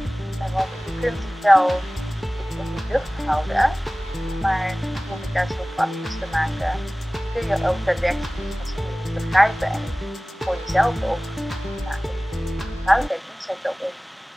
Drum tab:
HH |----------------|----------------|----------------|x--xx--xx--xx--x|
SH |x-xxx-xxx-xxx-xx|x-xxx-xxx-xxx-xx|x-xxx-xxx-xxx-xx|x-xxx-xxx-xxx-xx|
CP |----x-------x---|----x-------x---|----x-------x---|----x-------x---|
BD |o---o---o---o---|o---o---o---o---|o---o---o---o---|o---o---o---o---|

HH |x--xx--xx--xx--x|x--xx--xx--xx--x|
SH |x-xxx-xxx-xxx-xx|x-xxx-xxx-xxx-xx|
CP |----x-------x---|----x-------x---|
BD |o---o---o---o---|o---o---o---o---|